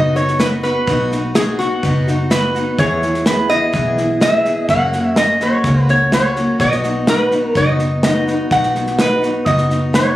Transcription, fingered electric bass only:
Already playing: F#1
0.88 B1
1.83 F#1
2.79 E2
3.73 B1
4.69 F#2
5.64 C#2
6.60 B1
7.55 F#1
8.51 B1
9.46 F#1

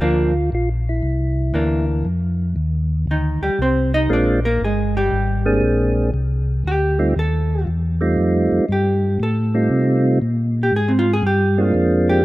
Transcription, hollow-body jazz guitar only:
0.01 F3 A#3 D4
1.54 E3 A#3 D4
3.11 D#3 D#4
3.43 G3 G4
3.62 C4 C5
3.94 D#4 D#5
4.13 D4 D5
4.45 A#3 A#4
4.64 G#3 G#4
4.97 G3 G4
6.67 G4
7.19 A4
8.72 G4
9.23 A4
10.63 G4
10.76 G#4
10.88 C4
10.99 F4
11.13 G#4
11.27 G4
12.09 G4

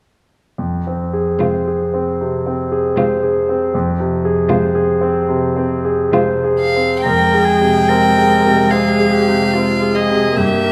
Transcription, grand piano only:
0.58 F2
0.87 C4
1.13 G#4
1.41 C5
1.67 G#4
1.94 C4
2.21 C3
2.46 C4
2.72 G#4
2.98 C5
3.23 G#4
3.49 C4
3.74 F2
4.00 C3
4.25 G#4
4.50 C5
4.75 G#4
5.01 C4
5.29 C3
5.57 C4
5.85 G#4
6.14 C5
6.44 G#4
6.76 C4
7.06 F2
7.34 G#4
7.61 C3
7.89 C4
8.18 G#4
8.45 C3
8.72 C4
9.00 G#4
9.28 C3
9.55 C4
9.82 G#4
10.10 C3
10.37 G2
10.64 A#4

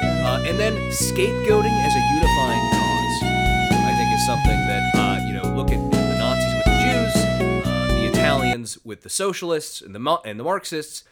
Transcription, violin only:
0.02 E5
0.27 D5
0.76 C#5
1.01 B4
1.50 G#5
2.25 A#5
2.49 A#5
3.22 F#5
3.72 G#5
4.45 F#5
5.93 E5
6.67 F#5
6.92 E5
7.40 C#5
7.65 D5
8.14 E5
8.39 F#5

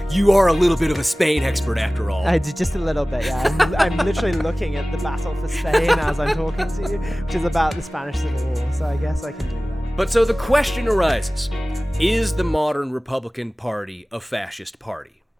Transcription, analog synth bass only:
Already playing: D#1
1.37 C#2
2.64 D#1
3.73 D#1
3.91 F#1
6.02 D#1
8.13 C#2
9.40 D#1
10.49 D#1
10.67 F#1
11.93 G#1

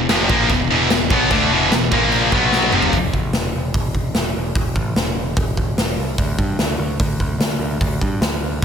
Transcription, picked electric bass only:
0.09 F1
0.29 A#1
0.50 E1
0.70 E1
0.91 E1
1.10 B1
1.31 D2
1.51 E1
1.71 E1
1.92 A#1
2.32 B1
2.72 F1
2.93 E1
3.13 A1
3.33 E1
3.54 E1
3.74 E1
3.95 E1
4.14 E1
4.35 E1
4.55 E1
4.76 A1
4.95 E1
5.15 E1
5.37 E1
5.57 E1
5.77 E1
5.97 C2
6.18 D2
6.38 G2
6.59 D2
6.79 D2
7.00 D2
7.20 D2
7.38 D2
7.59 D2
7.81 D2
8.02 G2
8.21 D2
8.40 D2

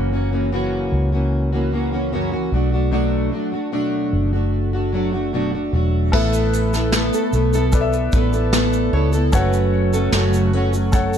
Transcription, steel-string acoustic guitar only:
Already playing: F#2 C#3 E3 A#3 C#4 F#4
0.12 E3 A#3 C#4 F#4
0.32 E3 A#3 C#4 F#4
0.52 F#2 C#3 E3 A#3 C#4 F#4
1.12 E3 A#3 C#4 F#4
1.52 E3 A#3 C#4 F#4
1.72 E3 A#3 C#4 F#4
1.92 E3 A#3 C#4 F#4
2.12 F#2 C#3 E3 A#3 C#4 F#4
2.32 E3 A#3 C#4 F#4
2.52 F#3 A3 D4 F#4
2.72 A3 D4 F#4
2.91 B2 F#3 A3 D4 F#4
3.32 F#3 A3 D4 F#4
3.52 A3 D4 F#4
3.72 B2 F#3 A3 D4 F#4
4.33 A3 D4 F#4
4.73 A3 D4 F#4
4.93 F#3 A3 D4 F#4
5.12 A3 D4 F#4
5.33 B2 F#3 A3 D4 F#4
5.53 A3 D4 F#4
5.73 F#3 A3 D4 F#4
6.14 A3 B3 E4 A4
6.74 B3 E4 A4
6.93 A3 B3 E4 A4
7.34 A3 B3 E4 A4
7.53 B3 E4 A4
8.14 A3 B3 E4 A4
8.34 B3 E4 A4
8.53 A3 B3 E4 A4
8.93 A3 B3 E4 A4
9.13 B3 E4 A4
9.33 F#2 C#3 F#3 A3 C#4 F#4
9.93 F#3 A3 C#4 F#4
10.13 F#2 C#3 F#3 A3 C#4 F#4
10.53 F#3 A3 C#4 F#4
10.73 F#3 A3 C#4 F#4

